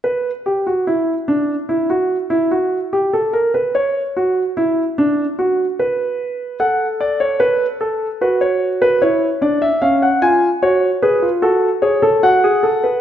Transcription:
\new Staff \with { instrumentName = "Grand piano" } { \time 4/4 \key fis \phrygian \tempo 4 = 74 << { b'8 g'16 fis'16 e'8 d'8 e'16 fis'8 e'16 fis'8 g'16 a'16 | ais'16 b'16 cis''8 fis'8 e'8 d'8 fis'8 b'4 | fis''8 d''16 cis''16 b'8 a'8 b'16 cis''8 b'16 cis''8 d''16 e''16 | eis''16 fis''16 gis''8 cis''8 b'8 a'8 cis''8 fis''4 | } \\ { r1 | r1 | a'2 fis'4 e'8 d'8 | cis'8 eis'8 fis'8 gis'16 eis'16 fis'8 gis'16 a'16 fis'16 gis'16 a'16 b'16 | } >> }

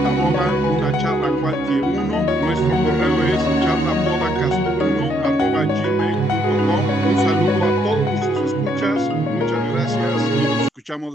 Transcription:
<<
  \new Staff \with { instrumentName = "Grand piano" } { \time 3/4 \key ees \minor \tempo 4 = 101 ges''16 r16 des''16 ces''16 aes''16 r16 ges''16 aes'16 ces''16 r16 des''16 ces''16 | ges''16 r16 ees''16 des''16 bes''16 r16 ges''16 bes'16 des''16 r16 ees''16 des''16 | ges''16 r16 ees''16 des''16 bes''16 r16 ges''16 bes'16 des''16 r16 ees''16 des''16 | ges''16 r16 des''16 ces''16 aes''16 r16 ges''16 aes'16 ces''16 r16 des''16 ces''16 |
ges''16 r16 des''16 ces''16 aes''16 r16 ges''16 aes'16 ces''16 r16 des''16 ces''16 | f''16 r16 des''16 bes'16 aes''16 r16 f''16 aes'16 bes'16 r16 des''16 bes'16 | }
  \new Staff \with { instrumentName = "String section" } { \time 3/4 \key ees \minor <ges' ces''>2~ <ges' ces''>8. r16 | <ges' des''>2.~ | <ges' des''>2~ <ges' des''>8. r16 | <ges' ces''>2.~ |
<ges' ces''>2~ <ges' ces''>8. r16 | <aes' des''>2. | }
  \new Staff \with { instrumentName = "Marimba" } { \time 3/4 \key ees \minor ges'16 ees'16 r16 ges'16 ces''16 aes'16 r16 ges'16 ees'16 ces''16 r16 des'16 | f'16 ees'16 r16 f'16 bes'16 ges'16 r16 f'16 ees'16 bes'16 r16 des'16 | f'16 ees'16 r16 f'16 bes'16 ges'16 r16 f'16 ees'16 bes'16 r16 des'16 | ges'16 ees'16 r16 ges'16 ces''16 aes'16 r16 ges'16 ees'16 ces''16 r16 des'16 |
ges'16 ees'16 r16 ges'16 ces''16 aes'16 r16 ges'16 ees'16 ces''16 r16 des'16 | f'16 ees'16 r16 f'16 bes'16 aes'16 r16 f'16 ees'16 bes'16 r16 des'16 | }
  \new Staff \with { instrumentName = "Pipe organ" } { \clef bass \time 3/4 \key ees \minor ces'16 ees16 aes16 r16 ees16 des16 aes16 r16 des'16 des16 des'16 r16 | r16 ees16 ges16 r16 ees16 des16 ges16 r16 des'16 des16 des'16 r16 | r16 ees16 ges16 r16 ees16 des16 ges16 r16 des'16 des16 des'16 r16 | r16 ees16 aes16 r8 des16 aes16 r16 des'16 des16 des'16 r16 |
r16 ees16 aes16 r8 des16 aes16 r16 des'16 des16 des'16 r16 | r16 ees16 aes16 r8 des16 aes16 r16 des'16 des16 des'16 r16 | }
  \new Staff \with { instrumentName = "Cello" } { \clef bass \time 3/4 \key ees \minor des,2. | ees,2.~ | ees,2. | aes,2.~ |
aes,2. | bes,2. | }
>>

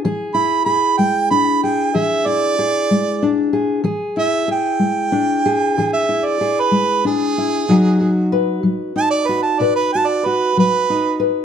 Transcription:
<<
  \new Staff \with { instrumentName = "Harmonica" } { \time 12/8 \key e \mixolydian \tempo 4. = 63 r8 b''8 b''8 g''8 b''8 g''8 e''8 d''2 r8 | r8 e''8 g''2~ g''16 e''8 d''8 b'8. gis'4~ | gis'4 r4 a''16 d''16 b'16 a''16 d''16 b'16 a''16 d''16 b'8 b'4 r8 | }
  \new Staff \with { instrumentName = "Steel-string acoustic guitar" } { \time 12/8 \key e \mixolydian << { gis'8 e'8 gis'4 d'8 gis'8 gis'8 e'8 gis'4 d'8 gis'8 | gis'8 e'8 gis'4 d'8 gis'8 gis'8 e'8 gis'4 d'8 e'8 | <fis dis' fis'>8 fis'8 b'4 dis'8 fis'8 b'8 fis'8 fis'4 dis'8 b'8 | } \\ { e4 r8 gis4 r8 e4 r8 gis4 r8 | e4 r8 gis4 r8 e4 r8 gis4 r8 | b,4 r8 fis4 r8 b,4 r8 fis4 r8 | } >> }
>>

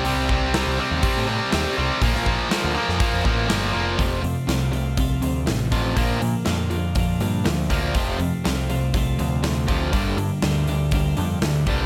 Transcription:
<<
  \new Staff \with { instrumentName = "Clean electric guitar" } { \time 4/4 \key f \mixolydian \tempo 4 = 121 r1 | r1 | <f, c f a c' f'>4 <f a c' f'>8 <f a c' f'>8 <f, c f a c' f'>8 <f a c' f'>4 <f a c' f'>8 | <bes, d bes d' f'>4 <d bes d' f'>8 <bes d' f'>8 <bes, d bes d' f'>8 <bes d' f'>4 <bes d' f'>8 |
<f, c f a c' f'>4 <f a c' f'>8 <f a c' f'>8 <f, c f a c' f'>8 <f a c' f'>4 <f a c' f'>8 | <g, d g bes d' g'>4 <g bes d' g'>8 <g bes d' g'>8 <g, d g bes d' g'>8 <g bes d' g'>4 <g bes d' g'>8 | }
  \new Staff \with { instrumentName = "Distorted electric guitar" } { \clef bass \time 4/4 \key f \mixolydian <c g c'>8 <c g c'>8 <c g c'>8 <c g c'>8 <c g c'>8 <c g c'>8 <c g c'>8 <c g c'>8 | <bes, f bes>8 <bes, f bes>8 <bes, f bes>8 <bes, f bes>8 <bes, f bes>8 <bes, f bes>8 <bes, f bes>8 <bes, f bes>8 | r1 | r1 |
r1 | r1 | }
  \new Staff \with { instrumentName = "Distorted electric guitar" } { \clef bass \time 4/4 \key f \mixolydian <c g c'>8 <c g c'>8 <c g c'>8 <c g c'>8 <c g c'>8 <c g c'>8 <c g c'>8 <c g c'>8 | <bes, f bes>8 <bes, f bes>8 <bes, f bes>8 <bes, f bes>8 <bes, f bes>8 <bes, f bes>8 <bes, f bes>8 <bes, f bes>8 | <f, c f>8 <f, c>8 <f, c>8 <f, c>8 <f, c>8 <f, c>8 <f, c>8 <f, c f>8 | <bes, f bes>8 <bes, f>8 <bes, f>8 <bes, f>8 <bes, f>8 <bes, f>8 <bes, f>8 <bes, f bes>8 |
<f, c f>8 <f, c>8 <f, c>8 <f, c>8 <f, c>8 <f, c>8 <f, c>8 <f, c f>8 | <g, d g>8 <g, d>8 <g, d>8 <g, d>8 <g, d>8 <g, d>8 <g, d>8 <g, d g>8 | }
  \new Staff \with { instrumentName = "Picked electric bass" } { \clef bass \time 4/4 \key f \mixolydian c,16 c,4 c,16 r16 ees,16 r16 a,8 r16 ees,16 r16 c,16 r16 | bes,,16 bes,,8 r8 d,16 r16 f,16 r16 f,16 a,,8 g,,8 f,,8 | f,,8 f,16 r16 c,4. d,8 a,,4 | bes,,8 bes,16 r16 f,4. g,8 d,4 |
f,,8 f,16 r16 c,4. d,8 d,4 | g,,8 g,16 r16 d,4. f,8 d,8 c,8 | }
  \new DrumStaff \with { instrumentName = "Drums" } \drummode { \time 4/4 hho8 bd8 <hho sn>4 <hho bd>4 <hho sn>4 | <hho bd>16 sn16 bd8 <hho sn>8. sn16 <hho bd>8 bd8 <hho sn>4 | <hho bd>8 hho8 <hho sn>8 hho8 <hho bd>8 hho8 <hho sn>8 <hho bd>8 | <hho bd>8 hho8 <hho sn>8 hho8 <hho bd>8 hho8 <hho sn>8 <hho bd>8 |
<hho bd>8 hho8 <hho sn>8 hho8 <hho bd>8 hho8 <hho sn>8 <hho bd>8 | <hho bd>8 hho8 <hho sn>8 hho8 <hho bd>8 hho8 <hho sn>8 <hho bd>8 | }
>>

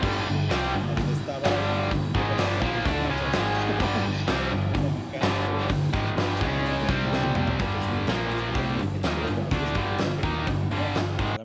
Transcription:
<<
  \new Staff \with { instrumentName = "Distorted electric guitar" } { \clef bass \time 4/4 \key g \minor \tempo 4 = 126 <g, d g>8 <g, d>8 <c g c'>8 <g, d>8 <g, d>8 r8 <g, d g>4 | <g, d>8 <aes, ees aes>8 <g, d g>8 <bes, f bes>8 <d a d'>8 <cis aes cis'>8 <aes, ees aes>4 | <g, d g>8 <g, d>8 <c g c'>8 <g, d>8 <g, d>8 r8 <g, d g>4 | <g, d>8 <aes, ees aes>8 <g, d g>8 <cis gis cis'>4 <c g c'>4. |
<g, d g>4 <bes, f bes>4 <c g c'>8 <g, d>8 <ees bes ees'>8 <g, d>8 | <d a d'>8 <g, d g>8 <g, d>8 <ees bes ees'>8 <g, d>8 <g, d g>8 <g, d>8 <aes, ees aes>8 | }
  \new Staff \with { instrumentName = "Overdriven electric guitar" } { \clef bass \time 4/4 \key g \minor <g, d g>8 <g, d>8 <c g c'>8 <g, d>8 <g, d>8 r8 <g, d g>4 | <g, d>8 <aes, ees aes>8 <g, d g>8 <bes, f bes>8 <d a d'>8 <cis aes cis'>8 <aes, ees aes>4 | <g, d g>8 <g, d>8 <c g c'>8 <g, d>8 <g, d>8 r8 <g, d g>4 | <g, d>8 <aes, ees aes>8 <g, d g>8 <cis gis cis'>4 <c g c'>4. |
<g, d g>4 <bes, f bes>4 <c g c'>8 <g, d>8 <ees bes ees'>8 <g, d>8 | <d a d'>8 <g, d g>8 <g, d>8 <ees bes ees'>8 <g, d>8 <g, d g>8 <g, d>8 <aes, ees aes>8 | }
  \new Staff \with { instrumentName = "Overdriven electric guitar" } { \clef bass \time 4/4 \key g \minor <g, d g>8 <g, d>8 <c g c'>8 <g, d>8 <g, d>8 r8 <g, d g>4 | <g, d>8 <aes, ees aes>8 <g, d g>8 <bes, f bes>8 <d a d'>8 <cis aes cis'>8 <aes, ees aes>4 | <g, d g>8 <g, d>8 <c g c'>8 <g, d>8 <g, d>8 r8 <g, d g>4 | <g, d>8 <aes, ees aes>8 <g, d g>8 <cis gis cis'>4 <c g c'>4. |
r1 | r1 | }
  \new Staff \with { instrumentName = "Picked electric bass" } { \clef bass \time 4/4 \key g \minor g,,8 g,,8 c,8 g,,8 g,,8 r8 g,,4 | g,,8 aes,,8 g,,8 bes,,8 d,8 cis,8 aes,,4 | g,,8 g,,8 c,8 g,,8 g,,8 r8 g,,4 | g,,8 aes,,8 g,,8 cis,4 c,4. |
g,,4 bes,,4 c,8 g,,8 ees,8 g,,8 | d,8 g,,8 g,,8 ees,8 g,,8 g,,8 g,,8 aes,,8 | }
  \new DrumStaff \with { instrumentName = "Drums" } \drummode { \time 4/4 <cymc bd>4 <hho sn>4 <hho bd>4 <hho sn>4 | <hho bd>8 bd8 <hho sn>8 bd8 <hho bd>4 <hho sn>4 | <cymc bd>4 <hho sn>4 <hho bd>4 <hho sn>4 | <hho bd>8 bd8 <hho sn>8 bd8 hho8 bd8 sn16 tommh16 toml16 tomfh16 |
<hho bd>8 hho8 <hho sn>8 hho8 <hho bd>8 hho8 <hho sn>8 hho8 | <hho bd>8 <hho bd>8 <hho sn>8 <hho bd>8 <hho bd>8 hho8 <hho sn>8 <hho bd>8 | }
>>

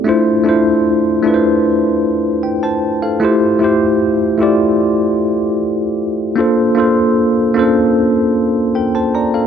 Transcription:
\new Staff \with { instrumentName = "Tine electric piano" } { \time 4/4 \key d \minor \tempo 4 = 76 << { r2. g''16 <c'' a''>8 <a' f''>16~ | <a' f''>16 r2. r8. | r2. <bes' g''>16 <c'' a''>16 <d'' bes''>16 <a' f''>16 | } \\ { <a d' e' f' c''>8 <a d' e' f' c''>8. r16 <a d' e' f' b' c''>4. r4 | <a e' f' g' c''>8 <a e' f' g' c''>8. r16 <a e' f' g' d''>4. r4 | <bes d' f' a' c''>8 <bes d' f' a' c''>8. r16 <bes cis' d' f' a' c''>4. r4 | } >> }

